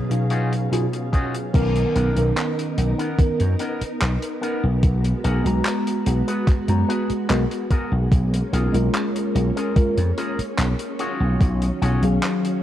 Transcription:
Already playing: clean electric guitar B2, string machine B2 F#3 B3 C#4 G#4 F5
0.10 tine electric piano B2 F#3 C#4 D#4 G#4 F5, closed hi-hat
0.30 clean electric guitar C#4 D#4 F4 F#4 G#4, closed hi-hat
0.53 closed hi-hat
0.71 tine electric piano B2 F#3 C#4 D#4 F4 G#4, clean electric guitar B2, closed hi-hat
0.93 closed hi-hat
1.13 clean electric guitar C#4 D#4 F4 F#4 G#4, kick, closed hi-hat
1.35 closed hi-hat
1.53 slap bass B1, tine electric piano D#3 B3 C#4 A#4, string machine B3 D#4 A#4, kick, closed hi-hat, crash
1.76 closed hi-hat
1.95 slap bass B1, clean electric guitar B3 C#4 D#4 A#4, closed hi-hat
2.15 slap bass B1, tine electric piano D#3 B3 C#4 A#4, closed hi-hat
2.37 clap, closed hi-hat
2.59 closed hi-hat
2.77 slap bass B1, muted clean electric guitar stroke, closed hi-hat
2.98 clean electric guitar B3 C#4 D#4 A#4, closed hi-hat
3.18 tine electric piano D#3 B3 C#4 A#4, muted slap bass stroke, kick, closed hi-hat
3.40 slap bass F#2, closed hi-hat
3.59 clean electric guitar B3 C#4 D#4 A#4, closed hi-hat
3.81 muted slap bass stroke, closed hi-hat
4.01 slap bass B1, clap, closed hi-hat
4.22 closed hi-hat
4.41 clean electric guitar B3 C#4 D#4 A#4, closed hi-hat
4.64 slap bass B1
4.83 slap bass B1, string machine G#3 F#4, kick, closed hi-hat
5.04 closed hi-hat
5.24 slap bass B1, clean electric guitar B3 F#4 G#4 A#4, closed hi-hat
5.44 slap bass B1, tine electric piano G#3 B3 F#4 A#5, closed hi-hat
5.65 clap, closed hi-hat
5.87 closed hi-hat
6.06 slap bass B1, muted clean electric guitar stroke, closed hi-hat
6.27 clean electric guitar B3 F#4 G#4 B4, closed hi-hat
6.47 kick, clap, closed hi-hat
6.68 slap bass F#2, tine electric piano G#3 B3 F#4 A#5, closed hi-hat
6.88 clean electric guitar B3 F#4 G#4 B4, closed hi-hat
7.10 muted slap bass stroke, closed hi-hat
7.29 slap bass B1, tine electric piano G#3 B3 F#4 A#4, clap, closed hi-hat
7.51 closed hi-hat
7.70 clean electric guitar B3 F#4 G#4 A#4, kick, closed hi-hat
7.92 slap bass B1
8.12 slap bass B1, string machine A#3 C#4, kick, closed hi-hat
8.34 closed hi-hat
8.53 slap bass B1, clean electric guitar C#4 F4 G#4 A#4, closed hi-hat
8.73 slap bass B1, tine electric piano G#3 C#4 F4 A#4, closed hi-hat
8.94 clap, closed hi-hat
9.16 closed hi-hat
9.35 slap bass B1, muted clean electric guitar stroke, closed hi-hat
9.56 clean electric guitar C#4 F4 G#4 A#4, closed hi-hat
9.75 tine electric piano G#3 C#4 F4 A#4, muted slap bass stroke, kick, closed hi-hat
9.97 slap bass F2, closed hi-hat
10.17 clean electric guitar C#4 F4 G#4 A#4, closed hi-hat
10.39 muted slap bass stroke, closed hi-hat
10.58 slap bass B1, clap, closed hi-hat
10.79 closed hi-hat
10.99 string machine D#3 F#3, clean electric guitar C#4 F4 F#4 G#4, closed hi-hat
11.20 slap bass B1
11.41 slap bass B1, kick, closed hi-hat
11.62 closed hi-hat
11.82 slap bass B1, clean electric guitar C#4 F4 F#4 G#4, closed hi-hat
12.02 slap bass B1, tine electric piano F#3 C#4 G#4 F5, closed hi-hat
12.23 clap, closed hi-hat
12.45 closed hi-hat

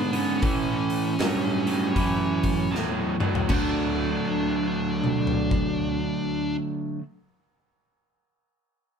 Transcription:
Already playing: picked electric bass G#2, lead electric guitar D4
0.12 overdriven electric guitar D3 B3, lead electric guitar C#4, open hi-hat
0.42 overdriven electric guitar A2 E3, picked electric bass A2, kick, open hi-hat
0.90 open hi-hat
1.19 picked electric bass G2, overdriven electric guitar A2 F#3, snare, open hi-hat
1.67 overdriven electric guitar A2 F#3, open hi-hat
1.96 picked electric bass F#2, overdriven electric guitar A2 E3, kick, open hi-hat
2.43 kick, open hi-hat
2.72 picked electric bass E2, overdriven electric guitar A2 F#3, snare
3.20 overdriven electric guitar A2 F#3, muted picked electric bass stroke, mid tom
3.35 floor tom
3.49 picked electric bass D2, overdriven electric guitar D3 F#3 A3, lead electric guitar D4, kick, crash
3.53 overdriven electric guitar D4
5.04 mid tom
5.27 floor tom
5.51 kick

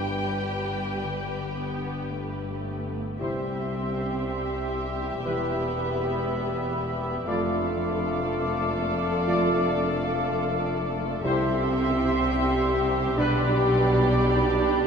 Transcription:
Already playing: double bass section G1, harp G2 B3 D4 B4, cello section G2, viola section G3, violin section G4 B4 G5
0.28 harp G4
0.66 harp B3
1.03 harp D3
1.41 harp B3
1.57 viola section B3
1.77 harp D4
2.12 viola section A3, harp B4
2.49 harp G4
2.85 harp B3
3.19 cello section C2, double bass section C2, harp C3, french horn section G3 E4, bassoon G3, viola section C4, clarinet G4, violin section G4 E5, trumpet section C5, oboe E5, flute section C6
3.47 harp C4
3.73 harp G4
3.99 harp E5
4.25 harp G5
4.50 harp C5
4.76 harp G4
5.00 harp E4
5.23 double bass section E1, cello section E2, harp E3, french horn section G3 E4, viola section B3, trumpet section B4, flute section B5
5.52 harp E4
5.77 harp B4
6.02 harp G5
6.27 harp B5
6.53 harp E5
6.78 harp B4
7.04 harp G4
7.25 double bass section F1, cello section F2, harp F3, french horn section A3 F4, viola section A3, bassoon A3, clarinet F4, violin section A4 D5, trumpet section D5, oboe F5, flute section D6
7.54 harp D4
7.79 harp A4
8.04 harp F5
8.29 harp A5
8.54 harp D5
8.78 harp A4
9.03 harp F4
9.26 harp F3, french horn section A3 F4, trumpet section D5
9.53 harp D4
9.77 harp A4
10.02 harp F5
10.26 harp A5
10.51 harp D5
10.75 harp A4
10.99 harp F4
11.22 double bass section C2, harp C3, cello section C3, french horn section G3 E4, viola section C4, clarinet G4, violin section G4 E5, trumpet section C5, oboe E5, flute section C6
11.49 harp G3
11.72 harp G4
11.97 harp E5
12.20 bassoon G3, harp G5
12.45 harp G4
12.69 harp E4
12.93 harp G3
13.17 double bass section B1, harp B2, cello section B2, french horn section G3 D4, viola section D4, trumpet section B4, oboe D5, violin section D5, flute section B5
13.43 harp G3
13.68 harp G4
13.95 harp D5
14.21 harp G5
14.49 harp G4
14.75 harp D4

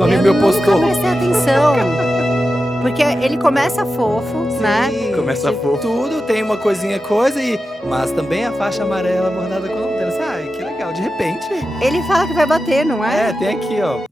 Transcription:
0.03 grand piano E1 E2, violin D#5
0.29 grand piano G#4
0.54 grand piano B4
0.80 grand piano G#4
1.05 grand piano B3, violin E5
1.31 grand piano B4
1.54 grand piano B3
1.79 grand piano B4
2.04 grand piano B2
2.29 grand piano G#4
2.54 grand piano B4
2.80 grand piano G#4
3.05 grand piano B3
3.30 grand piano B4
3.56 grand piano B3
3.81 grand piano B4
4.05 grand piano E2, violin C#5
5.01 grand piano B3, violin B4
5.74 violin D#5
5.96 grand piano G#4 B4, violin E5
6.92 violin D#5
7.83 grand piano C#2, violin C#5
8.75 grand piano A3
9.22 violin E5
9.46 violin D#5
9.68 grand piano A4 E5, violin E5
10.68 violin A5
11.61 grand piano D#2, violin B5
12.53 grand piano B3
13.01 violin G#5
13.46 grand piano A4 B4, violin F#5

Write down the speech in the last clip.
Um amigo eu meu nunca postou. prestei atenção. Porque ele começa fofo, né? Sim, Começa de fofo. Tudo tem uma coisinha, coisa, e mas também a faixa amarela bordada com o nome dele. Assim, Ai, que legal. De repente, Ele fala que vai bater, não é? é? tem aqui, ó.